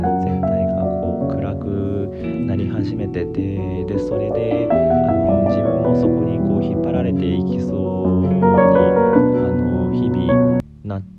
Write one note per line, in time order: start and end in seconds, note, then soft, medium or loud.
0.04 2.34 F#2 soft
0.04 1.17 A#4 soft
0.04 0.44 F#5 medium
0.26 1.20 C#3 soft
0.43 1.02 A#3 soft
0.43 0.83 E5 medium
0.82 1.40 F#4 soft
0.82 1.22 D5 soft
1.03 1.59 A#3 soft
1.21 2.35 C#3 soft
1.21 2.04 C#5 soft
1.41 1.98 F#4 soft
1.61 2.19 A#3 soft
1.79 2.36 C#4 soft
1.99 2.37 F#4 soft
2.20 2.38 A#3 soft
2.38 4.68 B2 soft
2.59 3.55 F#3 soft
2.78 3.36 D4 soft
2.99 4.13 F#4 soft
3.18 3.75 A4 soft
3.38 3.94 D4 soft
3.57 4.68 F#3 soft
3.76 4.32 A4 soft
3.94 4.50 D4 soft
3.94 4.14 B4 medium
4.12 4.70 F#4 soft
4.12 4.33 C#5 medium
4.31 4.70 A4 soft
4.31 4.50 D5 medium
4.51 4.71 D4 soft
4.51 4.71 D5 medium
4.70 6.89 E2 soft
4.70 5.80 G4 soft
4.70 4.90 E5 medium
4.90 5.85 B2 soft
4.90 5.10 F#5 medium
5.08 5.66 E3 soft
5.08 5.28 E5 medium
5.28 6.39 G3 soft
5.28 5.45 D5 medium
5.46 6.55 B3 soft
5.46 5.64 D5 medium
5.65 6.21 E3 soft
5.65 5.82 C#5 medium
5.85 6.92 B2 medium
5.85 6.63 B4 medium
6.05 6.92 E4 soft
6.22 6.75 E3 soft
6.40 6.92 G3 soft
6.56 6.92 B3 soft
6.76 6.93 E3 soft
6.94 8.01 F#2 soft
7.12 8.01 C#3 soft
7.31 7.83 F#3 soft
7.49 8.02 B3 soft
7.68 8.03 C#4 soft
7.85 8.03 F#3 soft
8.05 9.12 F#2 medium
8.24 9.12 C#3 soft
8.41 8.95 A#3 soft
8.41 8.56 A#4 medium
8.54 8.77 C#5 medium
8.54 8.59 D5 medium
8.61 9.14 C#4 medium
8.75 9.14 F#4 soft
8.75 8.95 B4 medium
8.96 9.14 A#3 soft
8.96 9.15 A#4 medium
9.13 9.51 B2 medium
9.13 10.60 D4 medium
9.13 10.60 B4 medium
9.34 9.71 F#3 soft
9.53 9.90 B2 soft
9.72 10.09 F#3 soft
9.92 10.29 B2 soft
10.10 10.49 F#3 soft
10.29 10.60 B2 medium
10.29 10.60 C#5 medium
10.51 10.60 F#3 soft